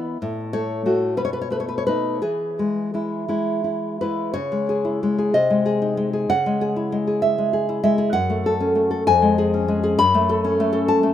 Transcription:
Already playing: E3 B3 E4 D#5
0.22 A2
0.53 A3 C#5
0.86 A3 F#4
1.17 B2 B4
1.25 C#5
1.33 B4
1.41 C#5
1.50 A3 B4
1.60 C#5
1.69 B4
1.78 C#5
1.87 A3 D#4 B4
2.22 E3 G#4
2.59 G#3
2.94 G#3 E4
3.28 G#3 E4
3.64 E4
4.01 G#3 E4 B4
4.34 C#3 C#5
4.52 G#3
4.69 G#4
4.85 E4
5.03 G#3
5.18 G#4
5.34 C3 D#5
5.50 G#3
5.66 G#4
5.82 D#4
5.97 G#3
6.13 G#4
6.30 C#3 F#5
6.46 G#3
6.61 G#4
6.76 E4
6.92 G#3
7.07 G#4
7.22 E5
7.38 G#3
7.53 G#4
7.69 E4
7.83 G#3 E5
7.98 G#4
8.13 F#2 F#5
8.30 A3
8.46 A4
8.60 C#4
8.75 A3
8.91 A4
9.07 F2 G#5
9.22 G#3
9.38 G#4
9.54 C#4
9.68 G#3
9.83 G#4
9.99 F#2 B5
10.14 A3
10.29 A4
10.44 C#4
10.60 A3
10.73 A4
10.88 A5
11.03 A3

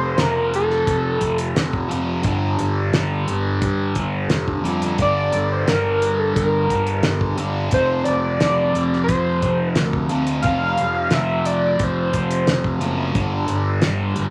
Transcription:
Already playing: F1 F2 C3 F3 C5
0.18 F1 A#4, snare, closed hi-hat
0.54 A4, closed hi-hat
0.70 snare
0.87 F1, kick, closed hi-hat
1.21 F1, kick, closed hi-hat
1.38 closed hi-hat
1.56 F1, snare, closed hi-hat
1.73 kick
1.89 F1 F2 C3 F3, closed hi-hat
2.23 G1 G2 D3 G3, kick, closed hi-hat
2.59 G1, closed hi-hat
2.93 G1, snare, closed hi-hat
3.28 G1, closed hi-hat
3.62 G2, kick, closed hi-hat
3.95 G1, kick, closed hi-hat
4.30 F1, snare, closed hi-hat
4.48 kick
4.63 F2 G2 D3 G3, closed hi-hat
4.82 closed hi-hat
4.98 G1 G2 D3 G3 D5, kick, closed hi-hat
5.32 G1, closed hi-hat
5.52 C5
5.68 G1 A#4, snare, closed hi-hat
6.02 closed hi-hat
6.19 A4
6.36 G1 A#4, kick, closed hi-hat
6.70 G1, kick, closed hi-hat
6.87 closed hi-hat
7.03 G1, snare, closed hi-hat
7.21 kick
7.38 G1 G2 D3 G3, closed hi-hat
7.71 F1 F2 C3 F3 C5, kick, closed hi-hat
8.04 F1 D5, closed hi-hat
8.40 F1, snare, closed hi-hat
8.75 F1, closed hi-hat
8.93 snare
9.04 C5
9.08 F2, kick, closed hi-hat
9.42 F1, kick, closed hi-hat
9.74 A#4, snare, closed hi-hat
9.78 D2
9.93 kick
10.09 D2 F2 C3 F3, closed hi-hat
10.27 closed hi-hat
10.42 F1 F2 C3 F5, kick, closed hi-hat
10.46 F3
10.78 F1, closed hi-hat
11.11 F1 E5, snare, closed hi-hat
11.45 D5, closed hi-hat
11.79 F1, kick, closed hi-hat
11.84 C5
12.13 F1, kick, closed hi-hat
12.31 closed hi-hat
12.47 F1, snare, closed hi-hat
12.64 kick
12.80 F#1 F2 C3 F3, closed hi-hat
13.14 G1 G2 D3 G3, kick, closed hi-hat
13.48 G1, closed hi-hat
13.82 G1, snare, closed hi-hat
14.16 G1, closed hi-hat

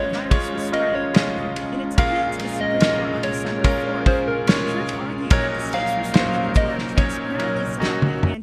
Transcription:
Already playing: G#1 G#2 G#3 C#4 F4 B4 C5 C#5 D#5
0.12 snare
0.30 G#3 C#4 F4 C#5, kick, ride
0.72 G#3 C#4 F4 A#4 D#5, ride
0.95 C#5
1.14 G#3 C#4 F4 D#5, snare, ride
1.56 ride
1.97 A#1 A#2 G#3 C#4 F4 A#4 F5, kick, ride
2.39 G#3 C#4 F4, ride
2.61 D#5
2.80 G#3 C#4 F4 A#4, snare, ride
3.23 C#5, ride
3.45 snare
3.64 G#3 C#4 F4 A#4, kick, ride
4.06 G#3 C#4 F4 G#4 C5, kick, ride
4.28 A#4
4.47 G#3 C#4 F4 C#5, snare, ride
4.89 ride
5.30 A#1 A#2 F#3 C#4 D#4 A#4 C#5, kick, ride
5.73 A#3 C#4 F#4 F5, ride
6.13 F#3 A#3 C#4 D#4 C5, snare, ride
6.56 D#5, kick, ride
6.78 snare
6.96 F#3 C#4 D#4 C#5, kick, ride
7.38 F#3 C#4 D#4 A#4, ride
7.80 F#3 A#3 C#4 D#4 F#4, snare
8.02 high tom
8.23 mid tom

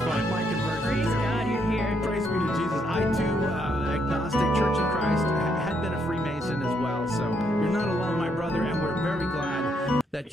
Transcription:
0.09 A1 A2 C#4 A4 C#5 A5 E6
0.35 C#4 E4
0.57 E3 C#4 E4 E6
0.82 A1 A2 F#3 C#4 F#4 F#6
1.06 B3 C#4 E4 B4 B5
1.30 C#4 E4 F#4
1.54 A1 A3 A4 A5
1.77 G#3 A3 C#4 E4 G#4 E5 G#5
2.02 A3 C#4 E4 E5
2.23 E1 F#3 F#4 C#6 F#6
2.47 E3 A3 C#4 E4 E5 E6
2.70 A3 C#4 E4 E5
2.92 F#1 A3 A4 A5 F#6
3.16 F#3 A3 C#4 F#4 C#5 F#6
3.40 A3 C#4 F#4 C#5
3.64 C#2 E6
3.86 A3 C#4 F#4 C#5
4.08 A3 C#4 F#4 C#5
4.32 D2 B3 B4 D5 B5 D6
4.55 F#3 A3 B3 F#4 A4 A5
4.78 F#3 B3 F#4 F#6
5.00 D#2 G#3 A3 G#4 C5 G#5 C6
5.23 F#3 A3 C4 F#4 F#6
5.47 A3 C4 F#4
5.70 E1 E2 E3 G#3 E4 B4 G#5 E6
5.94 G#3 B3 E4
6.17 E3 G#3 B3 E4 E6
6.40 B1 F#3 B3 F#4 B4 F#6
6.64 G#3 B3 E4 B4 B5
6.87 F#3 G#3 B3 E4
7.10 A1 E3 A3 A4 C#5 A5
7.33 G#3 G#4 G#5
7.58 A3 C#4 E4
7.80 E1 F#3 F#4 A5 F#6
8.03 E3 E4 E6
8.26 A3 C#4 E4
8.50 F#1 F#3 A3 A4 A5 C#6
8.72 F#3 F#4 F#6
8.96 E3 A3 C#4 E4 F#4 E6
9.19 C#2 F#3 F#4 C#6 F#6
9.41 C#4 C#5 C#6
9.64 A3 C#4 F#4
9.86 D2 B3 B4 B5 D6

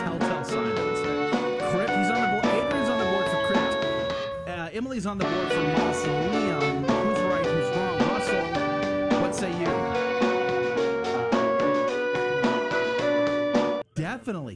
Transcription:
Already playing: C#4
0.07 A#1
0.20 C#2 A#3 C#4 F#4 A#4 C#5, snare, closed hi-hat
0.49 C2 A#3 A4, kick, snare, closed hi-hat
0.64 snare
0.76 B1 B2 B3 D4 F#4 B4 F#5, kick, closed hi-hat
1.04 D2 D4, kick, closed hi-hat
1.32 F#3 B3 D4 F#4 B4, snare, closed hi-hat
1.60 D2 F#4 D5, kick, closed hi-hat
1.75 snare
1.87 B1 F#3 B3 D4 F#4 B4 F#5, kick, closed hi-hat
2.15 F#3 D4 F#4 B4, closed hi-hat
2.28 C#2
2.43 D2 E3 B3 C#4 D4 E4 F#4 A4 B4 D5, snare, closed hi-hat
2.71 A1 A2 A3 C#4 E4 A4 C#5 A5, kick, open hi-hat
2.99 F#4, closed hi-hat
3.26 A1 E4, kick, closed hi-hat
3.54 E3 A3 C#4 E4 F#4 A4, snare, closed hi-hat
3.82 C#2 E4, kick, closed hi-hat
3.97 snare
4.10 kick, crash
5.21 D2 D3 A3 D4 F#4 A4 D5 F#5, kick, crash
5.49 D4 B4, closed hi-hat
5.63 C#2
5.76 A3 D4 F#4 A4 E5, snare, closed hi-hat
5.91 muted fingered electric bass stroke
6.04 B1 F#4, kick, closed hi-hat
6.20 snare
6.32 A1 A3 D4 F#4 A4 D5, closed hi-hat
6.60 D3 F#4 A4, closed hi-hat
6.83 C5
6.88 A3 D4 E4 F#4 A4 B4 C#5, snare, closed hi-hat
7.16 G#1 D4, kick, snare, closed hi-hat
7.30 snare, closed hi-hat
7.44 G1 G2 B3 D4 G4 B4 D5 G5, kick, closed hi-hat
7.71 F#4, closed hi-hat
7.86 A1
7.99 B3 D4 G4 B4 C#5, snare, closed hi-hat
8.13 muted fingered electric bass stroke
8.27 G1 E4 B4, kick, closed hi-hat
8.41 closed hi-hat
8.54 D2 B3 D4 G4 B4 D5, kick, closed hi-hat
8.82 G2, kick, closed hi-hat
9.10 B3 D4 G4 B4 D5, snare, closed hi-hat
9.24 G3 G4
9.31 A3 A4
9.37 G1 B3 B4, kick, snare, closed hi-hat
9.45 C#4 C#5
9.52 D4 D5, closed hi-hat
9.60 E4 E5
9.66 F#1 A#3 C#4 F#4 G4 C#5 F#5, kick, closed hi-hat
9.73 A#4
9.93 C#4 B4, closed hi-hat
10.06 G1
10.20 F#3 A#3 C#4 F#4 A#4 C#5 A#5, snare, closed hi-hat
10.35 muted fingered electric bass stroke
10.49 F#1 F#4, kick, closed hi-hat
10.63 snare, closed hi-hat
10.76 C#2 A#3 C#4 F#4 A#4 C#5, closed hi-hat
11.04 F#2 F#4 A#4, closed hi-hat
11.31 A#3 C#4 E4 F#4 A#4 C#5, snare, closed hi-hat
11.59 B1 B2 B3 D4 F#4 B4 D5 B5, kick, snare, closed hi-hat
11.74 snare, closed hi-hat
11.87 B3 B4, closed hi-hat
12.14 F#4, kick, closed hi-hat
12.30 C#2
12.42 B3 D4 F#4 B4 E5, snare, closed hi-hat
12.58 muted fingered electric bass stroke
12.71 B1 F#3 D4 E4 B4, kick, closed hi-hat
12.85 snare, closed hi-hat
12.98 B2 F#3 B3 D4 F#4 B4 C#5 D5, kick, closed hi-hat
13.06 D5
13.27 B1, kick, closed hi-hat
13.53 D2 B3 D4 F#4 B4 D5, snare, closed hi-hat

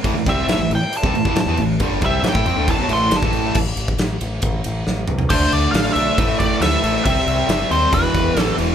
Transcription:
0.04 A1 A2 E3, kick, crash
0.14 A1 A2 E3
0.26 C2 C3 G3 C4 E5, kick, snare, crash
0.47 A1 A2 E3, snare, crash
0.59 A1 A2 E3
0.70 A1 A2 E3, crash
0.75 G5
0.81 muted overdriven electric guitar stroke, muted distorted electric guitar stroke
0.92 crash
0.97 A5
1.03 C2 C3 G3, kick
1.13 A1 A2 E3, crash
1.25 A1 A2 E3, kick
1.35 A1 A2 E3, snare, crash
1.41 A5
1.46 E2 E3 B3
1.57 A1 A2 E3, crash
1.80 G1 G2 D3 G3, kick, crash
2.01 C2 C3 G3 C4 E5, kick, crash
2.23 A1 A2 E3, snare, crash
2.28 G5
2.35 A2 A3 E4, kick
2.46 F2 F3 C4, crash
2.57 D2 D3 A3
2.68 A1 A2 E3 A5, kick, crash
2.79 B1 B2 F#3
2.89 A1 A2 E3 A3 C6, crash
3.11 G1 G2 D3, snare, crash
3.17 A5
3.22 A1 A2 E3 A3, kick
3.33 crash
3.55 A1, kick, crash
3.77 A1, ride
3.88 kick
3.98 A1, snare, ride
4.21 A1, ride
4.42 A1, kick, ride
4.64 A1, ride
4.87 A1, snare
5.08 C2, mid tom
5.19 floor tom
5.30 D2 D3 A3 D4 C5, kick, crash
5.52 D2 D5, crash
5.72 A1 D3 A3 D4 F5, snare, crash
5.93 B1 D3 A3 E5, crash
5.97 D4
6.18 A1 A2 E3 A3, kick, crash
6.39 A1 D5, kick, crash
6.61 D2 A2 E3 A3 E5, snare, crash
6.83 A1 A2 E3 A3, crash
7.05 C2 C3 G3 C4 E5, kick, crash
7.27 C2, crash
7.49 G1 C3 G3 C4, snare, crash
7.71 D#2 C3 G3 C4 C5, crash
7.93 E1 E2 B2 E3 B4, kick, crash
8.14 E1, kick, crash
8.36 A1 E2 B2 E3, snare, crash
8.40 A4
8.57 E1 E2 B2 E3, crash

